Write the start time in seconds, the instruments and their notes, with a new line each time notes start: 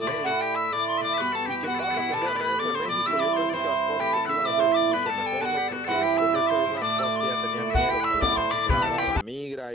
Already playing: bagpipes D5
0.07 bouzouki A2 D3 A3 F#4, bodhran
0.24 bouzouki A2 D3 D4 E4, bagpipes F#4, tin whistle F#5
0.40 bagpipes G4, tin whistle G5
0.55 bagpipes E5, tin whistle E6
0.71 bouzouki A2 D3 D4 E4, bagpipes D5, tin whistle D6
0.88 tin whistle C6
0.97 bouzouki A2 D3, bagpipes D5 E5
1.02 bouzouki D4 E4, tin whistle D6
1.13 bagpipes E5
1.18 bouzouki G2 E3 B3 F#4, bagpipes B4, tin whistle B5
1.32 bagpipes A4, tin whistle A5
1.46 bagpipes G4, tin whistle G5
1.64 bouzouki G2 E3 B3 F#4, bagpipes F#4, tin whistle F#5
1.74 bagpipes A4
1.79 bagpipes F#4, tin whistle F#5 G5
1.91 bagpipes A4
1.95 bouzouki G2 E3 B3 F#4, bagpipes E4, tin whistle F#5
2.12 bouzouki A2 D3 B3 G4, bagpipes A4, tin whistle A5
2.22 bagpipes D5
2.26 bagpipes B4, tin whistle B5
2.37 bagpipes D5
2.41 bagpipes B4, tin whistle B5
2.59 bouzouki A2 D3 B3 G4, bagpipes D5, tin whistle D6
2.75 bagpipes C5, tin whistle C6
2.85 bouzouki A2 D3, bagpipes D5 E5, tin whistle D6
2.90 bouzouki B3 G4
3.06 bouzouki G2 E3 C4 E4, bagpipes E5, tin whistle E6
3.20 bagpipes D5, tin whistle D6
3.33 bagpipes C5, tin whistle C6
3.50 bouzouki G2 E3, bagpipes D5, tin whistle C6
3.54 bouzouki C4 E4, bagpipes C5
4.00 bouzouki A2 E3 C4 E4, bagpipes G4, tin whistle G5
4.13 bagpipes A4, tin whistle A5
4.26 bagpipes F#5, tin whistle E6
4.30 bagpipes E5
4.45 bouzouki A2 E3 C4 E4, bagpipes D5, tin whistle D6
4.60 bagpipes C5, tin whistle C6
4.72 bagpipes E5, tin whistle D6
4.76 bagpipes D5
4.92 bouzouki G2 D3 B3 D4, bagpipes B4, tin whistle B5
5.06 bagpipes A4, tin whistle A5
5.23 tin whistle G5 A5
5.40 bouzouki G2 D3 B3 D4, bagpipes F#4, tin whistle A5
5.45 tin whistle F#5
5.57 bagpipes G4
5.68 bouzouki G2 D3 B3 D4, bagpipes A4
5.72 bagpipes F#4
5.84 bouzouki G2 E3 C4 E4, bagpipes A4, tin whistle F#5
5.89 bagpipes F#4
6.02 bagpipes G4, tin whistle G5
6.17 bagpipes E5, tin whistle E6
6.33 bouzouki G2 E3 C4 E4, bagpipes D5, tin whistle D6
6.46 bagpipes C5 E5, tin whistle C6
6.63 bouzouki G2 E3 C4 E4
6.77 bouzouki A2, bagpipes E5
6.82 bouzouki D3 A3 F#4, bagpipes D5, tin whistle D6
6.99 tin whistle E6
7.03 tin whistle D6
7.16 tin whistle C6
7.20 tin whistle D6
7.27 bouzouki A2 D3 A3 F#4
7.57 bouzouki A2 D3 A3 F#4
7.70 bagpipes E5
7.74 bouzouki A2 D3 D4 E4, bagpipes F#4, tin whistle F#5, bodhran
7.89 bagpipes G4, tin whistle G5
8.01 bagpipes F#5, tin whistle E6, bodhran
8.05 bagpipes E5
8.14 bodhran
8.21 bouzouki A2 D3 D4 E4, bagpipes D5, tin whistle D6, bodhran
8.36 bagpipes C5, tin whistle C6, bodhran
8.50 bouzouki A2 D3 D4 E4, bagpipes D5, tin whistle D6, bodhran
8.69 bouzouki C3 E3 B3 G4, bagpipes B4, tin whistle B5, bodhran
8.82 bagpipes A4, tin whistle A5
8.98 bagpipes G4, tin whistle G5, bodhran
9.07 tin whistle G5, bodhran
9.15 bouzouki C3 E3 B3, bagpipes F#4, tin whistle A5, bodhran